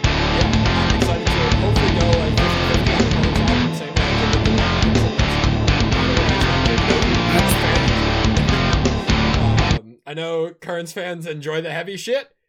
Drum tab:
CC |x---x---x---x---|x---x---x---x---|x---x---x---x---|x---x---x---x---|
SD |--------o-------|--------o-------|--------o-------|--------o-------|
BD |o--ooo-o--o-o-oo|oo-o--oo-oooo---|o--ooo-o--o-o-oo|o-ooo-oo-oo-oo-o|

CC |x---x---x---x---|
SD |--------o-------|
BD |o--ooo-o--o-o-oo|